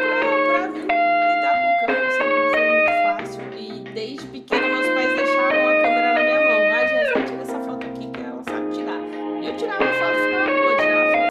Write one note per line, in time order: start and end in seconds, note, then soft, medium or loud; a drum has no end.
0.00 0.20 F3 medium
0.00 0.20 A#3 medium
0.00 0.20 D#4 medium
0.00 0.22 F4 medium
0.00 0.21 C5 medium
0.07 muted upright bass stroke soft
0.21 0.55 A#1 medium
0.21 1.42 F3 medium
0.21 1.42 A#3 medium
0.21 1.42 D#4 medium
0.21 1.43 G#4 medium
0.21 0.54 C#5 medium
0.21 kick loud
0.21 closed hi-hat medium
0.55 0.80 G#1 medium
0.55 closed hi-hat medium
0.74 snare soft
0.89 1.84 F5 medium
0.89 closed hi-hat medium
1.06 1.31 A#1 medium
1.22 closed hi-hat medium
1.54 1.67 F2 loud
1.54 closed hi-hat medium
1.87 2.12 G#1 medium
1.87 2.20 C5 medium
1.87 snare loud
1.87 closed hi-hat medium
2.19 3.10 F3 medium
2.19 3.10 A#3 medium
2.19 3.10 D#4 medium
2.19 3.11 G#4 medium
2.19 2.53 C#5 medium
2.19 closed hi-hat medium
2.38 2.63 A#1 medium
2.53 2.86 D#5 medium
2.53 kick medium
2.53 closed hi-hat medium
2.86 3.00 A#2 medium
2.86 3.07 F5 medium
2.86 kick medium
2.86 closed hi-hat medium
3.19 3.44 C2 medium
3.19 4.40 G#3 medium
3.19 4.40 A#3 medium
3.19 4.40 E4 medium
3.19 4.40 G4 medium
3.19 kick loud
3.19 closed hi-hat medium
3.38 snare soft
3.52 closed hi-hat medium
3.70 4.07 C3 medium
3.86 closed hi-hat medium
4.18 4.32 C2 loud
4.18 closed hi-hat medium
4.37 muted upright bass stroke soft
4.50 4.76 F2 medium
4.50 4.81 F3 medium
4.50 4.81 A#3 medium
4.50 4.81 D#4 medium
4.50 4.81 G#4 medium
4.50 5.14 C5 medium
4.50 snare loud
4.50 closed hi-hat medium
4.84 5.50 F3 medium
4.84 5.50 A#3 medium
4.84 5.51 D#4 medium
4.84 5.50 F4 medium
4.84 muted upright bass stroke soft
4.84 closed hi-hat soft
5.02 5.28 F2 medium
5.17 5.50 C#5 medium
5.17 kick medium
5.17 closed hi-hat medium
5.35 muted upright bass stroke soft
5.50 5.82 A#1 medium
5.50 6.72 F3 medium
5.50 6.72 A#3 medium
5.50 6.72 D#4 medium
5.50 6.72 G#4 medium
5.50 5.83 D#5 medium
5.50 kick medium
5.50 closed hi-hat medium
5.82 6.08 G#1 medium
5.82 6.16 F5 medium
5.82 closed hi-hat medium
6.17 7.12 D#5 medium
6.17 closed hi-hat medium
6.34 6.59 A#1 medium
6.50 closed hi-hat medium
6.82 6.96 G2 loud
6.82 closed hi-hat medium
7.15 7.41 C2 medium
7.15 7.46 A#3 medium
7.15 7.46 C4 medium
7.15 7.46 E4 medium
7.15 7.46 G4 medium
7.15 snare loud
7.15 closed hi-hat medium
7.48 8.39 A#3 medium
7.48 8.39 C4 medium
7.48 8.39 E4 medium
7.48 8.40 A#4 medium
7.48 closed hi-hat medium
7.67 7.78 C2 medium
7.81 8.11 C2 medium
7.81 kick medium
7.81 closed hi-hat medium
8.14 8.44 E2 medium
8.14 kick medium
8.14 closed hi-hat medium
8.47 8.73 F2 medium
8.47 10.76 F3 medium
8.47 9.68 F3 medium
8.47 9.68 A#3 medium
8.47 10.76 D#4 medium
8.47 9.68 D#4 medium
8.47 10.76 G#4 medium
8.47 9.69 G#4 medium
8.47 kick loud
8.47 closed hi-hat medium
8.81 closed hi-hat medium
8.99 9.36 F3 medium
9.13 closed hi-hat medium
9.46 9.61 F2 medium
9.46 closed hi-hat medium
9.65 muted upright bass stroke soft
9.79 10.05 C2 medium
9.79 10.43 C5 medium
9.79 snare loud
9.79 closed hi-hat medium
10.12 10.77 F3 medium
10.12 10.78 A#3 medium
10.12 10.78 D#4 medium
10.12 10.78 G#4 medium
10.12 muted upright bass stroke soft
10.12 closed hi-hat medium
10.31 10.56 F2 medium
10.46 10.79 C#5 medium
10.46 kick medium
10.46 closed hi-hat medium
10.64 muted upright bass stroke soft
10.79 11.11 A#1 medium
10.79 11.29 F3 medium
10.79 11.29 G#3 medium
10.79 11.29 A#3 medium
10.79 11.29 C#4 medium
10.79 11.29 D#4 medium
10.79 11.29 G#4 medium
10.79 11.11 D#5 medium
10.79 kick loud
10.79 closed hi-hat medium
11.11 11.29 G#1 medium
11.11 11.29 F5 medium
11.11 closed hi-hat medium